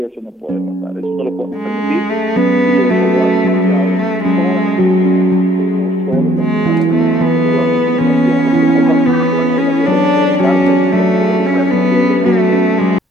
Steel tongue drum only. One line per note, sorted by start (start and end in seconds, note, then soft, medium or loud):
0.49 2.34 F#3 soft
0.49 1.03 C#4 medium
1.03 1.57 A4 medium
1.84 2.11 C#4 soft
2.11 2.38 G#4 soft
2.36 2.84 F#3 medium
2.36 2.91 C#4 medium
2.90 3.38 F#3 medium
2.90 3.18 F#4 medium
3.17 3.71 C#4 medium
3.45 4.15 F#3 medium
3.69 4.24 G#4 medium
4.25 4.73 F#3 medium
4.25 4.79 C#4 medium
4.78 5.26 F#3 medium
4.78 5.05 F#4 medium
5.05 5.59 C#4 medium
5.32 6.03 F#3 medium
5.59 6.13 G#4 medium
6.12 6.59 E3 medium
6.12 6.66 B3 medium
6.65 7.13 E3 medium
6.65 6.93 E4 medium
6.92 7.46 B3 medium
7.20 7.90 E3 medium
7.45 7.99 G#4 soft
7.99 8.47 E3 medium
7.99 8.53 B3 medium
8.53 9.01 E3 medium
8.53 8.80 E4 medium
8.79 9.33 B3 medium
9.08 9.77 E3 medium
9.33 9.86 G#4 soft
9.87 10.34 F#3 medium
9.87 10.40 C#5 medium
10.40 10.87 F#3 medium
10.40 10.67 F#4 medium
10.66 11.20 C#4 medium
10.93 11.64 F#3 medium
11.21 11.74 G#4 medium
11.72 12.20 F#3 medium
11.72 12.26 C#4 medium
12.26 12.74 F#3 medium
12.26 12.53 F#4 medium
12.53 12.98 C#4 medium
12.81 12.98 F#3 medium